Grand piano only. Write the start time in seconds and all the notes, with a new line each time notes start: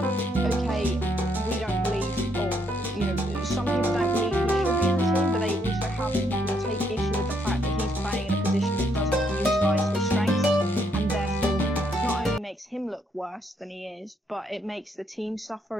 0.02 B3 B4 B5
0.36 F4 F5 F6
0.69 D4 D5 D6
1.01 F#3 F#4 F#5
1.18 F#3 F#4 F#5
1.35 A3 A4 A5
1.68 F#3 F#4 F#5
1.85 A3 A4 A5
2.01 C4 C5 C6
2.34 F3 F4 F5
2.68 B3 B4 B5
3.01 F4 F5 F6
3.35 D4 D5 D6
3.67 F3 F4 F5
3.84 F3 F4 F5
4.00 C4 C5 C6
4.33 F3 F4 F5
4.50 C4 C5 C6
4.66 D4 D5 D6
4.99 F#3 F#4 F#5
5.32 A3 A4 A5
5.65 F#4 F#5 F#6
5.98 C4 C5 C6
6.31 G3 G4 G5
6.48 G3 G4 G5
6.64 B3 B4 B5
6.97 G3 G4 G5
7.13 B3 B4 B5
7.30 D4 D5 D6
7.63 D#3 D#4 D#5
7.96 G3 G4 G5
8.29 D#4 D#5 D#6
8.62 A#3 A#4 A#5
8.95 D#3 D#4 D#5
9.12 D#3 D#4 D#5
9.29 G3 G4 G5
9.62 D#3 D#4 D#5
9.78 G3 G4 G5
9.95 A#3 A#4 A#5
10.28 D3 D4 D5
10.60 F3 F4 F5
10.94 D4 D5 D6
11.27 G3 G4 G5
11.60 D3 D4 D5
11.76 D3 D4 D5
11.92 F#3 F#4 F#5
12.26 D3 D4 D5